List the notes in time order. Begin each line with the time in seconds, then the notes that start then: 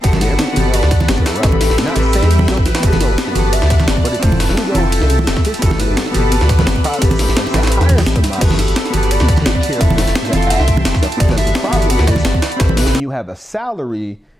Already playing: A5
0.01 G1 B3 F#4 D5 F#5 B5, kick, closed hi-hat, ride
0.05 G4 A4
0.13 snare, high conga
0.21 F#5, snare, closed hi-hat, ride
0.31 G1
0.39 snare, closed hi-hat, ride
0.48 snare
0.53 G1 B3 F#4, closed hi-hat, ride, high conga
0.58 G4 A4
0.73 D5, closed hi-hat, ride
0.83 D2, snare
0.91 kick, snare, closed hi-hat, ride
1.00 snare, high conga
1.08 G1 B4, snare, closed hi-hat, ride
1.18 kick, muted conga
1.26 C4 A4 E5 G5, snare, closed hi-hat, ride
1.36 closed hi-hat
1.40 A1 C4 G4, kick, snare, closed hi-hat, ride
1.45 A4 B4
1.52 high conga
1.61 snare, closed hi-hat, open hi-hat
1.70 A1, snare
1.78 snare, closed hi-hat, ride
1.88 snare, muted conga
1.92 A1 C4 G4, closed hi-hat, ride, high conga
1.97 A4 B4
2.13 closed hi-hat, ride
2.23 E2, snare, closed hi-hat
2.31 closed hi-hat, ride
2.39 high conga
2.48 A1, snare, closed hi-hat, ride
2.57 kick
2.65 B4, snare, closed hi-hat, ride
2.75 snare, closed hi-hat, ride
2.80 G1 B3 F#4 D5 F#5 A5, kick, closed hi-hat, ride
2.84 G4 A4
2.92 snare, high conga
3.00 snare, closed hi-hat, ride
3.10 G1
3.18 snare, closed hi-hat, ride
3.27 snare
3.32 G1 B3 F#4, closed hi-hat, ride, high conga
3.37 G4 A4
3.52 E5, closed hi-hat, ride
3.62 D2, snare
3.70 kick, snare, closed hi-hat, ride
3.80 snare, high conga
3.87 G1 D5, snare, closed hi-hat, ride
3.97 kick, muted conga
4.05 closed hi-hat, ride
4.14 closed hi-hat
4.19 F1 C4 E4 C5 E5 G5 A5, kick, closed hi-hat, ride
4.24 F4 A4
4.32 high conga
4.39 B4, snare, closed hi-hat, open hi-hat
4.49 F1, snare
4.57 snare, closed hi-hat, ride
4.67 snare
4.72 F1 C4 E4 A4, closed hi-hat, ride, high conga
4.76 F4 A4
4.92 closed hi-hat, ride
5.02 C2, snare
5.10 closed hi-hat, ride
5.19 high conga
5.27 F1, snare, closed hi-hat, ride
5.37 kick, snare
5.45 closed hi-hat, ride
5.54 closed hi-hat, ride
5.59 G1 B3 F#4 A4 D5 F#5 A5 B5, kick, closed hi-hat, ride
5.64 G4 A4
5.71 snare, high conga
5.79 B4, snare, closed hi-hat, ride
5.89 G1
5.97 A4, snare, closed hi-hat, ride
6.06 snare
6.11 G1 B3 F#4, closed hi-hat, ride, high conga
6.16 G4 A4
6.31 B4, closed hi-hat, ride
6.41 D2, snare
6.49 kick, snare, closed hi-hat, ride
6.59 snare, high conga
6.67 G1, snare, closed hi-hat, ride
6.76 kick, muted conga
6.84 C4 A4 E5 G5, closed hi-hat, ride
6.94 closed hi-hat
6.98 A1 C4 G4, kick, closed hi-hat, ride
7.03 A4 B4
7.11 closed hi-hat, high conga
7.19 snare, closed hi-hat, open hi-hat
7.28 A1, snare
7.37 snare, closed hi-hat, ride
7.46 snare, muted conga
7.51 A1 C4 G4, snare, closed hi-hat, ride, high conga
7.56 A4 B4
7.63 snare, ride
7.67 snare, ride
7.72 closed hi-hat
7.80 E2, snare, closed hi-hat
7.89 kick, closed hi-hat, ride, muted conga
7.98 snare, ride, high conga
8.06 A1, snare, closed hi-hat
8.16 kick, closed hi-hat, ride
8.24 snare, closed hi-hat, ride
8.33 closed hi-hat, ride
8.38 G1 B3 F#4 B4 D5 F#5 A5 B5, kick, closed hi-hat, crash, ride
8.42 G4 A4
8.50 snare, high conga
8.59 A4, snare, closed hi-hat, ride
8.68 G1, closed hi-hat
8.76 A4, snare, closed hi-hat, ride
8.86 snare, closed hi-hat
8.90 G1 B3 F#4 B4, closed hi-hat, ride
8.94 G4 A4, high conga
9.03 closed hi-hat
9.11 D5, closed hi-hat, ride
9.20 D2, snare
9.28 kick, snare, closed hi-hat, ride
9.37 snare, high conga
9.46 G1, snare, closed hi-hat, ride
9.55 kick, muted conga
9.63 closed hi-hat, ride
9.73 closed hi-hat
9.78 F1 C4 E4 E5 G5 C6, kick, closed hi-hat, ride
9.82 F4 A4
9.90 high conga
9.98 snare, closed hi-hat, open hi-hat
10.07 F1, snare, closed hi-hat
10.15 snare, closed hi-hat, ride
10.25 snare, closed hi-hat
10.30 F1 C4 E4 F5, closed hi-hat, ride, high conga
10.34 F4 A4
10.42 closed hi-hat
10.50 E5, closed hi-hat, ride
10.60 C2, snare
10.68 kick, closed hi-hat, ride
10.77 high conga
10.85 F1, snare, closed hi-hat, ride
10.95 kick, snare
11.03 snare, closed hi-hat, ride
11.12 closed hi-hat, ride
11.17 G1 B3 F#4 D5 F#5 B5, kick, closed hi-hat, ride
11.21 G4 A4
11.29 snare, high conga
11.37 E5, snare, closed hi-hat, ride
11.47 G1, closed hi-hat
11.55 snare, closed hi-hat, ride
11.64 snare, closed hi-hat
11.69 G1 B3 F#4, closed hi-hat, ride, high conga
11.74 G4 A4
11.82 closed hi-hat
11.90 F#5, closed hi-hat, ride
11.99 D2, snare
12.07 D5, kick, snare, closed hi-hat, ride
12.16 snare, high conga
12.25 G1, snare, closed hi-hat, ride
12.34 kick, muted conga
12.42 C4 E5 G5, snare, closed hi-hat, ride
12.52 closed hi-hat
12.56 A1 C4 G4 C5, kick, snare, closed hi-hat, ride
12.61 A4 B4
12.69 high conga
12.77 B4, snare, closed hi-hat, open hi-hat
12.87 A1, snare, closed hi-hat
12.95 A4, snare, closed hi-hat, ride